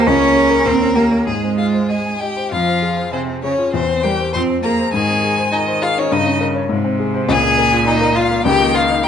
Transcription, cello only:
0.07 C#4
0.66 C4
0.96 A#3
1.27 G#3
2.53 F3
3.12 C3
3.44 C#3
3.74 C3
4.04 G3
4.34 C4
4.64 A#3
4.94 D#3
5.52 D#3
6.12 C#3
6.71 C3
7.30 A#2
8.45 D#3
9.04 D#3

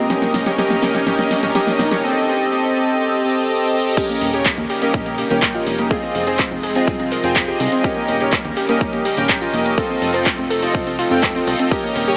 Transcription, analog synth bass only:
Already playing: D#1
0.34 D#1
0.71 D#2
1.07 A#1
1.43 D#1
1.79 F1
4.21 D#1
4.58 D#2
4.94 A#1
5.30 D#1
5.67 F1
6.15 F1
6.51 F1
6.87 C2
7.24 F1
7.60 C2
8.09 D#1
8.45 D#2
8.81 A#1
9.17 D#1
9.54 F1
10.02 F1
10.38 F1
10.75 C2
11.11 F1
11.47 C2
11.96 D#1

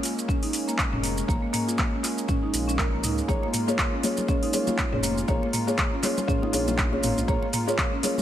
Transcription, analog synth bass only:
0.92 F1
1.29 A#1
2.53 A#1
2.79 A#1
3.03 C#2
3.29 A#1
4.93 F1
5.28 A#1
6.53 A#1
7.03 G#1
7.18 A#1
7.28 A#1

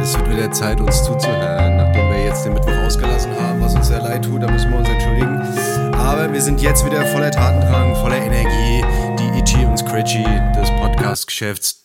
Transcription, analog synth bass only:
0.15 F1
0.71 F1
0.87 G#1
1.59 F2
2.15 D1
2.51 F#1
3.04 F#1
3.59 F#1
3.76 A#1
4.49 F#1
5.04 F#1
5.93 F1
6.49 F1
6.65 G#1
7.38 F2
7.93 D1
8.29 F#1
8.81 F#1
9.37 F#1
9.54 A#1
10.26 F#1
10.82 F#1

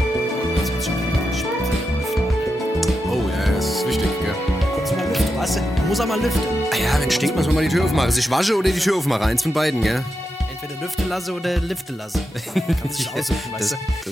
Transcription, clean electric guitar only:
0.01 A4
0.31 A4
1.16 F#4
1.45 B4
2.04 A4
2.32 A4
2.61 A4
3.46 A4
3.75 A4
4.33 B4
4.62 C#5
4.92 C#5
5.82 F#4
6.09 B4
6.37 A4
6.95 B4

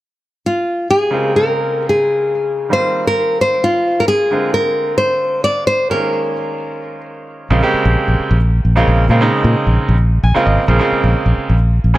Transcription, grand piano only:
1.10 C#3 G#3 A#3 C4 F4
2.69 D#3 G3 A#3 C4 F4
4.31 D3 G#3 A#3 C4 F4
5.90 D#3 G#3 A#3 C#4 F4
7.50 C#3 G#3 A#3 C4 F4
7.63 C#3 G#3 A#3 C4 G4
8.76 C#3 G#3 A#3 C4 F4
9.10 C#3 G#3 A#3 C4 F4
9.21 C#3 G#3 A#3 C4 D#4
10.24 G#5
10.34 C#3 G#3 A#3 C4 F4
10.46 D#5
10.68 C#3 G#3 A#3 C4 F4
10.79 C#3 G#3 A#3 C4 F4
11.94 C#3 G#3 A#3 C4 G#4

